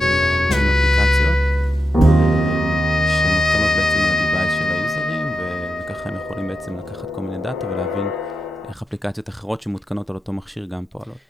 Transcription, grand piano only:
0.00 1.99 F#3 soft
0.00 2.00 B3 soft
0.00 2.01 D4 soft
0.00 2.02 E4 soft
0.00 2.02 G#4 medium
1.94 6.73 D#2 soft
1.94 6.77 D#3 soft
2.01 6.79 C4 soft
2.01 6.83 F4 soft
2.07 6.86 G4 soft

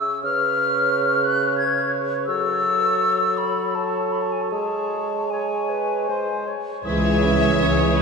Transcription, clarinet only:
0.00 0.19 G#4 medium
0.25 2.25 B4 medium
2.28 3.72 A4 medium
3.75 4.54 A4 soft
4.52 5.14 G#4 soft
5.31 5.71 C#5 soft
5.70 6.09 B4 soft
6.08 6.49 C5 soft
6.47 6.84 C#5 soft
6.85 8.01 G#4 medium

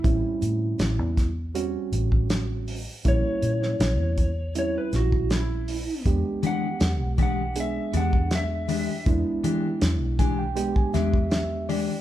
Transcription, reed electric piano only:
0.04 1.29 G3 medium
0.04 1.29 C4 medium
0.04 1.29 C#4 medium
0.04 1.29 E4 medium
1.55 2.79 G3 medium
1.55 2.80 C4 medium
1.55 2.80 C#4 medium
1.55 2.80 F#4 medium
3.05 4.30 G3 medium
3.05 4.30 A#3 medium
3.05 4.30 C#4 medium
3.05 4.30 E4 medium
4.55 5.80 G3 medium
4.55 5.80 C4 medium
4.55 5.80 C#4 medium
4.55 5.80 E4 medium
6.06 7.30 G#3 medium
6.06 7.30 B3 medium
6.06 7.30 D4 medium
6.06 7.31 G4 medium
7.56 8.80 G#3 medium
7.56 8.80 B3 medium
7.56 8.80 D4 medium
7.56 8.81 G#4 medium
9.07 10.31 G#3 medium
9.07 10.31 B3 medium
9.07 10.31 D4 medium
9.07 10.31 E4 medium
10.19 10.37 G#5 medium
10.39 10.55 G5 medium
10.56 11.80 G#3 medium
10.56 11.80 B3 medium
10.56 11.81 D4 medium
10.56 11.81 G4 medium
10.56 10.74 G5 medium
10.76 10.93 G#5 medium
10.94 11.29 E5 medium
11.31 11.66 E5 medium
11.69 12.01 D5 medium

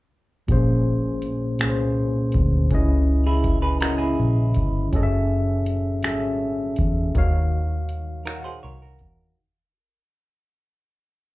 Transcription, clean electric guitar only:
3.26 3.62 E4 medium
3.26 3.61 G#4 medium
3.62 3.80 G#4 medium
3.62 3.80 B4 medium
3.81 3.98 F#4 medium
3.81 3.99 A#4 medium
3.98 4.88 E4 medium
3.98 4.88 G#4 medium
8.25 8.44 F#4 medium
8.25 8.43 A#4 medium
8.44 8.62 G#4 medium
8.44 8.62 C5 medium
8.63 8.81 A#4 medium
8.63 8.81 C#5 medium
8.82 9.35 F#4 medium
8.82 9.35 A#4 medium

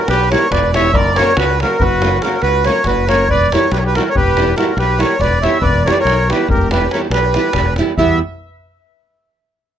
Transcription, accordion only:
0.08 0.30 B4 loud
0.31 0.50 C#5 loud
0.52 0.75 D5 medium
0.75 0.96 E5 medium
0.94 1.18 D5 loud
1.16 1.36 C#5 loud
1.38 1.59 B4 loud
1.62 1.82 A#4 medium
1.80 2.19 B4 medium
2.22 2.41 A#4 medium
2.42 2.66 B4 loud
2.66 2.86 C#5 loud
2.87 3.08 B4 loud
3.08 3.29 C#5 loud
3.30 3.53 D5 loud
3.53 3.71 C#5 medium
3.72 3.77 B4 loud
3.77 3.83 C#5 medium
3.86 3.96 B4 medium
3.96 4.09 A#4 medium
4.10 4.16 C#5 medium
4.16 4.54 B4 loud
4.57 4.77 A#4 medium
4.79 5.01 B4 loud
4.99 5.20 C#5 medium
5.20 5.44 D5 loud
5.42 5.63 E5 loud
5.62 5.86 D5 loud
5.86 5.93 C#5 medium
5.91 5.98 D5 medium
5.99 6.30 C#5 loud
6.29 6.48 B4 medium
6.49 6.70 A#4 medium
6.72 6.92 B4 medium
6.92 7.01 C#5 medium
7.13 7.74 B4 medium
7.98 8.19 E5 loud

